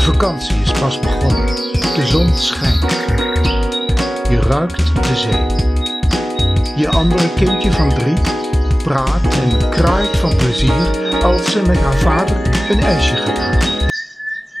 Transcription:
Already playing: C#2 B3 D#4 F#4 G4 G#4
0.14 kick, closed hi-hat
0.23 closed hi-hat
0.41 G#1, closed hi-hat
0.50 G#1, snare, closed hi-hat
0.67 B3 D#4 F#4 G#4, kick, closed hi-hat
0.76 snare, clap, closed hi-hat
0.94 closed hi-hat
1.03 F#1 B3 D#4 F#4 G#4, kick, closed hi-hat
1.21 D#2, closed hi-hat
1.30 G#1 A#3 C#4 F#4 A#4, kick, closed hi-hat
1.37 B3
1.48 closed hi-hat
1.57 closed hi-hat
1.74 B1, kick, closed hi-hat
1.83 B3 C#4 F#4 G#4, snare, clap, closed hi-hat
2.01 closed hi-hat
2.11 C#2, kick, closed hi-hat
2.28 kick, closed hi-hat
2.37 closed hi-hat
2.55 D#2, closed hi-hat
2.64 D#2, kick, snare, closed hi-hat
2.82 B3 C#4 F#4 A#4, closed hi-hat
2.90 snare, clap, closed hi-hat
3.08 G#2, kick, closed hi-hat
3.18 B3 C#4 F#4 A#4, closed hi-hat
3.35 D#2, closed hi-hat
3.45 G#1 B3 C#4 F#4 A#4, kick, closed hi-hat
3.63 closed hi-hat
3.72 closed hi-hat
3.89 B1, kick, closed hi-hat
3.98 B3 C#4 F#4 C#5, snare, clap, closed hi-hat
4.16 closed hi-hat
4.25 G#1, closed hi-hat
4.43 kick, closed hi-hat
4.52 closed hi-hat
4.69 D#2, closed hi-hat
4.78 D#2, snare, closed hi-hat
4.96 B3 C#4 F#4 A#4, kick, closed hi-hat
5.04 snare, clap, closed hi-hat
5.23 closed hi-hat
5.32 C#2 B3 D#4 F#4 G#4, kick, closed hi-hat
5.49 G#1, closed hi-hat
5.59 C#2, kick, closed hi-hat
5.76 closed hi-hat
5.86 closed hi-hat
6.03 D#2, kick, closed hi-hat
6.12 B3 D#4 F#4 G#4, snare, clap, closed hi-hat
6.30 closed hi-hat
6.39 F#2, kick, closed hi-hat
6.56 kick, closed hi-hat
6.66 closed hi-hat
6.84 G#1, closed hi-hat
6.93 G#1, kick, snare, closed hi-hat
7.10 B3 D#4 F#4 G#4, closed hi-hat
7.19 snare, clap, closed hi-hat
7.37 C#3, kick, closed hi-hat
7.46 B3 D#4 F#4 G#4, closed hi-hat
7.64 G#1, closed hi-hat
7.73 C#2 B3 D#4 F#4 G#4, kick, closed hi-hat
7.91 closed hi-hat
8.00 closed hi-hat
8.17 D#2, kick, closed hi-hat
8.26 B3 D#4 F#4 G#4, snare, clap, closed hi-hat
8.44 closed hi-hat
8.53 C#2, kick, closed hi-hat
8.71 kick, closed hi-hat
8.80 closed hi-hat
8.98 G#1, closed hi-hat
9.07 G#1, snare, closed hi-hat
9.24 B3 D#4 F#4 G#4, kick, closed hi-hat
9.33 C#3, snare, clap, closed hi-hat
9.51 C#2 F#4 B4, closed hi-hat
9.60 A#4 D#5, kick, closed hi-hat
9.78 C#2 G#4 C#5, closed hi-hat
9.87 F#1 F#3 C#4 D#4 G#4 A#4, kick, closed hi-hat, crash
10.04 closed hi-hat
10.14 F#2, kick, closed hi-hat
10.31 F#2, kick, closed hi-hat
10.40 F#1, snare, clap, closed hi-hat
10.58 F#1, closed hi-hat
10.67 C#4 D#4 G#4 A#4, kick, open hi-hat
10.85 G#1, closed hi-hat
10.94 closed hi-hat
11.12 A#1 C#4 D#4 G#4 A#4, closed hi-hat
11.21 A#1, closed hi-hat
11.38 closed hi-hat
11.47 snare, clap, closed hi-hat
11.65 C#2, closed hi-hat
11.74 F1 C#4 D#4 G#4 A#4, kick, open hi-hat
11.92 F#1, closed hi-hat
12.01 B1 G#3 B3 C#4 D#4 F#4 G4, kick, closed hi-hat
12.10 G#4
12.19 closed hi-hat
12.28 B2, kick, closed hi-hat
12.45 B2, kick, closed hi-hat
12.54 B1, snare, clap, closed hi-hat
12.73 B1, closed hi-hat
12.82 C#4 D#4 F#4 G#4, kick, open hi-hat
12.99 C#2, closed hi-hat
13.08 closed hi-hat
13.26 C#4 D#4 F#4 G#4, closed hi-hat
13.36 B1, closed hi-hat
13.53 B1, kick, closed hi-hat
13.62 snare, clap, closed hi-hat
13.80 C#2, closed hi-hat

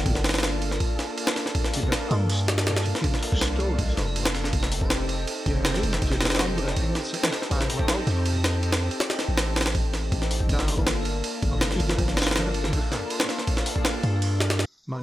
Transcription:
0.06 G1 A#3 D4 F4 A4, kick, ride
0.15 snare
0.24 snare, ride
0.29 snare, ride
0.34 snare, ride
0.38 snare, ride
0.43 snare, ride
0.62 ride
0.71 snare
0.80 kick, ride
0.99 A#3 D4 F4 A4, snare, ride
1.18 ride
1.27 snare
1.36 snare, ride
1.46 snare
1.55 A#3 D4 F4 A4, kick, ride
1.65 snare
1.74 open hi-hat
1.83 kick
1.92 snare, ride
2.11 G2, ride
2.30 ride
2.48 A#3 D4 F4 A4, snare, ride
2.58 snare, ride
2.67 snare, ride
2.76 snare, ride
2.85 ride
2.95 snare
3.04 A#3 D4 F4 A4, kick, ride
3.14 snare
3.23 open hi-hat
3.32 C2, kick
3.41 snare, ride
3.60 ride
3.79 kick, ride
3.97 F1, snare, ride
4.07 A#3 D4 F4 A4
4.16 ride
4.25 snare
4.35 snare, ride
4.44 snare
4.53 F1 C4 D#4 G4 A4, kick, ride
4.63 snare
4.72 open hi-hat
4.81 kick
4.90 snare, ride
5.09 ride
5.27 ride
5.46 F1 C4 D#4 G4 A4, kick, ride
5.65 snare, ride
5.74 snare
5.83 F1, ride
5.93 snare
6.02 F1 C4 D#4 G4 A4, kick, ride
6.12 snare
6.21 snare, ride
6.25 snare, ride
6.30 snare, ride
6.35 snare, ride
6.39 snare, ride
6.58 ride
6.68 snare
6.77 kick, ride
6.95 C4 D#4 G4 A4, snare, ride
7.14 ride
7.24 snare
7.33 snare, ride
7.42 snare
7.51 C4 D#4 G4 A4, kick, ride
7.61 snare
7.70 open hi-hat
7.79 kick
7.88 snare, ride
8.07 F2, ride
8.26 ride
8.44 C4 D#4 G4 A4, snare, ride
8.63 ride
8.72 snare, ride
8.91 ride
9.00 C4 D#4 G4 A4, snare, ride
9.10 snare, ride
9.19 snare, ride
9.28 A1
9.37 snare, ride
9.56 snare, ride
9.61 snare, ride
9.66 snare, ride
9.75 kick, ride
9.94 snare, ride
10.03 C4 D#4 G4 A4
10.12 A1, kick, ride
10.22 snare
10.31 open hi-hat
10.40 kick
10.49 G1 A#3 D4 F4 A4, kick, ride
10.59 snare
10.68 open hi-hat
10.78 kick
10.87 snare, ride
11.05 ride
11.24 ride
11.42 G1 A#3 D4 F4 A4, kick, ride
11.61 snare, ride
11.71 snare
11.80 G1, ride
11.89 snare
11.98 G1 A#3 D4 F4 A4, kick, ride
12.08 snare
12.17 snare, ride
12.22 snare, ride
12.27 snare, ride
12.31 snare, ride
12.36 snare, ride
12.54 ride
12.64 snare
12.73 kick, ride
12.91 A#3 D4 F4 A4, snare, ride
13.10 ride
13.20 snare
13.29 snare, ride
13.38 snare
13.47 A#3 D4 F4 A4, kick, ride
13.57 snare
13.66 open hi-hat
13.76 kick
13.85 snare, ride
14.03 G2, ride
14.22 ride
14.40 A#3 D4 F4 A4, snare, ride
14.50 snare, ride
14.59 snare, ride

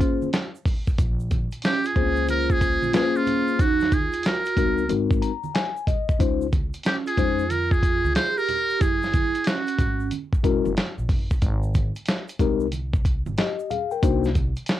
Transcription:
Already playing: A#3 C#4 F4 G#4 C5
0.01 kick, closed hi-hat, shaker
0.22 high conga, shaker
0.33 snare, closed hi-hat, shaker
0.55 shaker
0.65 kick, open hi-hat, low conga, shaker
0.87 kick, shaker
0.98 A#1, kick, closed hi-hat, shaker
1.20 shaker
1.31 kick, closed hi-hat, high conga, shaker
1.51 closed hi-hat, shaker
1.62 C#4 G4, snare, closed hi-hat, shaker
1.84 F4 G#4, closed hi-hat, shaker
1.96 C#2 A#3 C4 F4 G#4 C5, kick, closed hi-hat, low conga, shaker
2.03 C#4
2.16 shaker
2.28 F4 A#4, closed hi-hat, high conga, shaker
2.50 F4 G#4, kick, shaker
2.61 kick, closed hi-hat, shaker
2.83 A#1, high conga, shaker
2.93 A#3 C#4 F4 G#4 B4, snare, closed hi-hat, shaker
3.01 C5
3.15 C#4 F4, shaker
3.27 closed hi-hat, low conga, shaker
3.48 shaker
3.59 D#2 D#4 F#4, kick, closed hi-hat, shaker
3.80 snare, shaker
3.92 G#4, kick, closed hi-hat, high conga, shaker
4.13 closed hi-hat, shaker
4.23 F#4 A#4, snare, closed hi-hat, shaker
4.45 closed hi-hat, shaker
4.56 C#2 G#3 C4 D#4 F#4 A#4, kick, closed hi-hat, low conga, shaker
4.78 shaker
4.88 G#1 G#3 C4 D#4 F#4 A#4, closed hi-hat, high conga, shaker
5.11 kick, shaker
5.22 A#5, closed hi-hat, shaker
5.44 high conga, shaker
5.54 G#5, snare, closed hi-hat, shaker
5.77 shaker
5.87 D#5, kick, closed hi-hat, low conga, shaker
6.09 kick, shaker
6.19 C#2 G#3 C#4 D#4 F4 C5, kick, closed hi-hat, shaker
6.41 shaker
6.53 kick, closed hi-hat, high conga, shaker
6.74 closed hi-hat, shaker
6.83 C#4 G4, snare, closed hi-hat, shaker
7.06 F4 G#4, closed hi-hat, shaker
7.17 F2 G#3 C#4 D#4 F4 C5, kick, closed hi-hat, low conga, shaker
7.39 shaker
7.50 F4 A#4, closed hi-hat, high conga, shaker
7.70 F4 G#4, kick, shaker
7.83 kick, closed hi-hat, shaker
8.04 C#2, high conga, shaker
8.15 G#4 C5, snare, closed hi-hat, shaker
8.36 G4 A#4, shaker
8.49 closed hi-hat, low conga, shaker
8.70 shaker
8.79 F#1 E4 G#4, kick, closed hi-hat, shaker
9.02 snare, shaker
9.13 kick, closed hi-hat, high conga, shaker
9.35 closed hi-hat, shaker
9.44 C#4 F#4, snare, closed hi-hat, shaker
9.67 closed hi-hat, shaker
9.79 G#1, kick, closed hi-hat, low conga, shaker
10.00 shaker
10.11 closed hi-hat, high conga, shaker
10.33 kick, shaker
10.43 E1 G#3 C#4 E4 F#4 A#4, kick, closed hi-hat, shaker
10.65 F#1, high conga, shaker
10.77 snare, closed hi-hat, shaker
10.98 A#1, shaker
11.09 F#1, kick, open hi-hat, low conga, shaker
11.31 kick, shaker
11.42 G#1, kick, closed hi-hat, shaker
11.63 shaker
11.74 kick, closed hi-hat, high conga, shaker
11.95 closed hi-hat, shaker
12.05 snare, closed hi-hat, shaker
12.28 closed hi-hat, shaker
12.39 C2 G#3 C4 D#4 G4 A#4, kick, closed hi-hat, low conga, shaker
12.60 shaker
12.72 closed hi-hat, high conga, shaker
12.93 kick, shaker
13.05 kick, closed hi-hat, shaker
13.26 G#1, high conga, shaker
13.38 G4 D#5, snare, closed hi-hat, shaker
13.59 shaker
13.71 G#4 F5, closed hi-hat, low conga, shaker
13.91 A#4 G5, shaker
14.02 C2 A#3 D4 D#4 F#4 C5, kick, closed hi-hat, shaker
14.24 snare, shaker
14.35 kick, closed hi-hat, high conga, shaker
14.56 closed hi-hat, shaker
14.66 snare, closed hi-hat, shaker

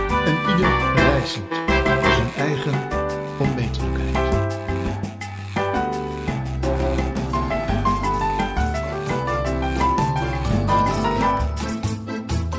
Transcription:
Already playing: G3
0.09 D2 B3 B4 D5 B5, short guiro, maracas
0.26 high conga, low agogo, long guiro, maracas
0.44 D4 G4 B4 D5 D6, high conga, maracas
0.62 C2 F#3 B4 D5, high conga, low timbale, low agogo, short guiro, claves, maracas
0.79 C4 C5 C6, high conga, short guiro, maracas
0.97 C2 E3 E4 G4 C5 E5, high conga, high timbale, long guiro, claves, maracas
1.51 E3
1.68 C2 E4 G4 C5 E5, high conga, high timbale, long guiro, claves, maracas
1.85 C2 E4 G4 C5 E5, high conga, high timbale, long guiro, claves, maracas
2.02 C2 F#3 E4 G4 C5 E5, high conga, high timbale, long guiro, claves, maracas
2.37 D3 G3 B3, high conga, low agogo, long guiro, claves, maracas
2.56 high conga, low agogo, maracas
2.73 F#4 F#5, high conga, low timbale, low agogo, short guiro, claves, maracas
2.91 D2 D4 G4 B4 D5, short guiro, maracas
3.09 high conga, low agogo, long guiro, maracas
3.27 high conga, maracas
3.44 C2, high conga, low timbale, low agogo, short guiro, claves, maracas
3.62 high conga, short guiro, maracas
3.79 E3 G3 C4, high conga, low agogo, long guiro, maracas
3.97 high conga, maracas
4.15 G4 C5 E5 G5, high conga, low timbale, low agogo, short guiro, claves, maracas
4.32 G2 E4 G4 C5 E5, high conga, short guiro, maracas
4.50 high conga, low agogo, long guiro, maracas
4.67 F#2 E3 G3 C4, high conga, low agogo, claves, maracas
4.85 G2, high conga, low timbale, low agogo, short guiro, maracas
5.03 high conga, short guiro, maracas
5.21 high conga, low agogo, long guiro, claves, maracas
5.39 high conga, low agogo, maracas
5.56 G4 B4 D5 G5, high conga, low timbale, low agogo, short guiro, claves, maracas
5.73 D2 D3 G3 B3 F#4 F#5, short guiro, maracas
5.92 high conga, low agogo, long guiro, maracas
6.10 high conga, maracas
6.28 C2, high conga, low timbale, low agogo, short guiro, claves, maracas
6.45 high conga, short guiro, maracas
6.63 E3 G3 C4, high conga, high timbale, low agogo, long guiro, maracas
6.80 high conga, high timbale, maracas
6.98 high conga, low agogo, short guiro, claves, maracas
7.15 C2, high conga, low timbale, short guiro, maracas
7.33 C6, high conga, low timbale, low agogo, long guiro, maracas
7.50 A1 E5, high conga, low timbale, low agogo, claves, maracas
7.68 G1 G5, high conga, low timbale, low agogo, short guiro, maracas
7.85 C6, high conga, low timbale, short guiro, maracas
8.03 D3 G3 B3 B5, high conga, low agogo, long guiro, claves, maracas
8.21 A5, high conga, low agogo, maracas
8.39 G5, high conga, low timbale, low agogo, short guiro, claves, maracas
8.56 D2 F#5, short guiro, maracas
8.74 E5, high conga, low agogo, long guiro, maracas
8.92 G4, high conga, maracas
9.09 C2 B4, high conga, low timbale, low agogo, short guiro, claves, maracas
9.27 D5, high conga, short guiro, maracas
9.44 E3 G3 C4 E5, high conga, low agogo, long guiro, maracas
9.62 G5, high conga, maracas
9.80 B5, high conga, low timbale, low agogo, short guiro, claves, maracas
9.98 C2 A5, high conga, short guiro, maracas
10.15 G5, high conga, low agogo, long guiro, maracas
10.33 high conga, low agogo, claves, maracas
10.50 G1, high conga, low timbale, low agogo, short guiro, maracas
10.67 B4 D5 G5 B5, high conga, short guiro, maracas
10.86 D3 G3 B3, high conga, low agogo, long guiro, claves, maracas
11.04 A#4 A#5, high conga, low agogo, maracas
11.21 B4 D5 G5 B5, high conga, low timbale, low agogo, short guiro, claves, maracas
11.39 D2, short guiro, maracas
11.57 high conga, low agogo, long guiro, maracas

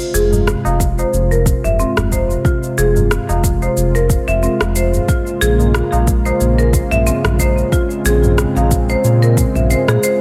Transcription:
Already playing: C3 G#3 F4
0.00 cabasa
0.14 F1 G#4, cabasa
0.32 tabla tin, tabla ge, cabasa
0.47 cross-stick, cabasa
0.65 F1 F5, tabla na, cabasa
0.80 kick, tabla tin, cabasa
0.98 C5, tabla na, cabasa
1.13 F1, cabasa
1.31 A#4, cabasa
1.46 kick, cabasa
1.64 F1 E5, tabla ge, cabasa
1.79 C4, cabasa
1.97 F1, cross-stick, tabla ge, cabasa
2.12 C5, kick, tabla na, tabla tin, cabasa
2.30 cabasa
2.45 F4, kick, cabasa
2.63 tabla tin, cabasa
2.78 F1 G#4, cabasa
2.96 tabla tin, tabla ge, cabasa
3.11 cross-stick, cabasa
3.29 F1 F5, tabla na, cabasa
3.44 kick, cabasa
3.62 C5, tabla na, cabasa
3.77 F1, cabasa
3.95 A#4, cabasa
4.10 kick, tabla tin, cabasa
4.28 F1 E5, cabasa
4.43 C4, cabasa
4.61 F1, cross-stick, tabla na, cabasa
4.76 C5, tabla tin, cabasa
4.94 tabla ge, cabasa
5.08 C#3 A#3 F4, kick, cabasa
5.26 tabla tin, cabasa
5.41 A#1 G#4, cabasa
5.59 tabla tin, tabla ge, cabasa
5.74 cross-stick, cabasa
5.92 A#1 F5, tabla na, cabasa
6.07 kick, tabla tin, cabasa
6.25 C5, tabla na, cabasa
6.41 A#1, cabasa
6.58 A#4, cabasa
6.73 kick, cabasa
6.91 A#1 E5, tabla ge, cabasa
7.07 C4, cabasa
7.24 A#1, cross-stick, tabla ge, cabasa
7.39 C5, kick, tabla na, tabla tin, cabasa
7.58 cabasa
7.72 C4 F4, kick, cabasa
7.90 tabla tin, cabasa
8.05 A#1 G#4, cabasa
8.23 tabla tin, tabla ge, cabasa
8.38 cross-stick, cabasa
8.56 A#1 F5, tabla na, cabasa
8.71 kick, cabasa
8.89 C5, tabla na, cabasa
9.04 A#2, cabasa
9.22 A#4, cabasa
9.37 kick, tabla tin, cabasa
9.55 A#1 E5, tabla ge, cabasa
9.70 C5, cabasa
9.88 A#2 G#4, cross-stick, tabla na, cabasa
10.03 C5, tabla tin, cabasa

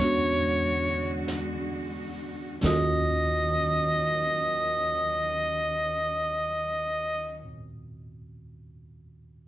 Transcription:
Already playing: E2 G#3 B3 C#4 C#5
0.00 D3 G#3 D4 F#4
1.28 brush sweep, snare, hi-hat pedal
2.61 D#2 D#3 F#3 C#4 F4, snare
2.66 F#4 D#5

